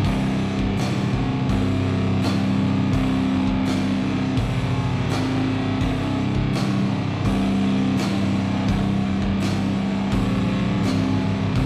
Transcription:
0.03 C1 C2 G2 C3, kick, open hi-hat
0.59 kick
0.76 D#1, snare, open hi-hat
1.12 C2 G2 C3, kick
1.47 G1 C2 G2 C3, kick, open hi-hat
2.20 D#1 C2 G2 C3, open hi-hat
2.24 snare
2.92 C1 C2 G2 C3, kick, open hi-hat
3.28 F1
3.47 kick
3.64 G1, snare, open hi-hat
4.00 C2 G2 C3
4.36 A#1 C2 G2 C3, kick, open hi-hat
5.07 G#1 C2 G2 C3, open hi-hat
5.12 snare
5.80 C1 C2 G2 C3, kick, open hi-hat
6.35 kick
6.52 D#1, snare, open hi-hat
6.88 C2 G2 C3
7.24 G1 C2 G2 C3, kick, open hi-hat
7.95 D#1 C2 G2 C3, open hi-hat
8.00 snare
8.67 C1 C2 G2 C3, kick, open hi-hat
9.03 F1
9.22 kick
9.39 G1, snare, open hi-hat
9.74 C2 G2 C3
10.10 A#1 C2 G2 C3, kick, open hi-hat
10.82 G#1 C2 G2 C3, snare, open hi-hat
11.54 C1 C2 G2 C3, kick, open hi-hat

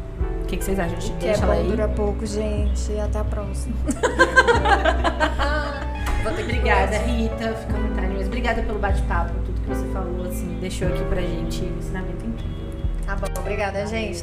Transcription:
Already playing: E1 E3 E4 F#4 G4 E5
0.19 E1 E3 E4 F#4 G4
0.24 A4
0.61 B4 G5
0.82 D1 C#5 A5
1.22 B4 G5
1.35 B2 B3
1.39 B1 D4 A4
1.45 C#5
2.58 B1
4.50 B2 B3
4.55 B1 D4 A4
4.60 D5
5.74 A5
5.95 G#5
6.13 G#5
6.52 B1 F#5
6.74 E5
6.92 D5
7.32 C#5
7.66 A2 A3
7.71 A1 C4 G4
7.76 B4
8.89 A1
9.66 A2 A3 C4 G4
9.71 B4
10.82 D#3 A#3
10.87 D#1 E4 G4
10.92 C#5
12.84 D#1
13.24 A#4 G5
13.45 C#1 G4 E5

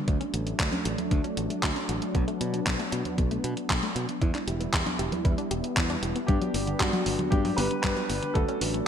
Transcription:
Already playing: D4
0.08 D2 F#3 A3 D4, kick, closed hi-hat
0.21 C#4, closed hi-hat
0.34 A1 F#4, closed hi-hat
0.47 A3, closed hi-hat
0.60 D2 D4, kick, clap, closed hi-hat
0.72 C#4, closed hi-hat, high conga
0.85 A1 F#4, closed hi-hat
0.98 A3, closed hi-hat, high conga
1.11 D2 D4, kick, closed hi-hat
1.24 C#4, closed hi-hat
1.37 A1 F#4, closed hi-hat
1.50 A3, closed hi-hat
1.63 D2 D4, kick, clap, closed hi-hat
1.76 C#4, closed hi-hat
1.89 A1 F#4, closed hi-hat
2.02 A3, closed hi-hat
2.15 B1 B3, kick, closed hi-hat
2.28 A3, closed hi-hat
2.41 B2 D4, closed hi-hat
2.54 F#3, closed hi-hat
2.66 B1 B3, kick, clap, closed hi-hat
2.79 A3, closed hi-hat
2.92 B2 D4, closed hi-hat
3.05 F#3, closed hi-hat, high conga
3.18 B1 B3, kick, closed hi-hat
3.31 A3, closed hi-hat
3.44 B2 D4, closed hi-hat
3.57 F#3, closed hi-hat
3.70 B1 B3, kick, clap, closed hi-hat
3.83 A3, closed hi-hat
3.96 B2 D4, closed hi-hat
4.08 F#3, closed hi-hat
4.21 E2 G3 B3 E4, kick, closed hi-hat
4.35 D4, clap, closed hi-hat
4.47 E1 G4, closed hi-hat
4.60 B3, closed hi-hat
4.73 E2 E4, kick, clap, closed hi-hat
4.86 D4, closed hi-hat, high conga
4.99 E1 G4, closed hi-hat
5.12 B3, closed hi-hat, high conga
5.25 E2 E4, kick, closed hi-hat
5.38 D4, closed hi-hat
5.51 E1 G4, closed hi-hat
5.64 B3, closed hi-hat
5.77 E2 E4, kick, clap, closed hi-hat
5.90 D4, closed hi-hat
6.03 E1 G4, closed hi-hat
6.16 B3, closed hi-hat
6.27 G2 G3 D4 G4, kick, closed hi-hat
6.42 F#3, closed hi-hat
6.54 G1 B3, open hi-hat
6.67 D3, closed hi-hat
6.79 G2 G3 D4 F#4, kick, clap, closed hi-hat
6.93 F#3, closed hi-hat
7.06 G1 B3, open hi-hat
7.19 D3, closed hi-hat, high conga
7.30 G2 G3 D4 G4, kick, closed hi-hat
7.45 F#3, open hi-hat
7.57 G1 B3 G4 B4, open hi-hat
7.71 D3, closed hi-hat
7.82 G2 G3 G4 B4, kick, clap, closed hi-hat
7.97 F#3, closed hi-hat
8.10 G1 B3, open hi-hat
8.23 D3, closed hi-hat
8.34 D2 F#3 A3 D4 F#4 A4, kick, closed hi-hat
8.48 C#4, closed hi-hat
8.61 A1 F#4, open hi-hat
8.74 A3, closed hi-hat

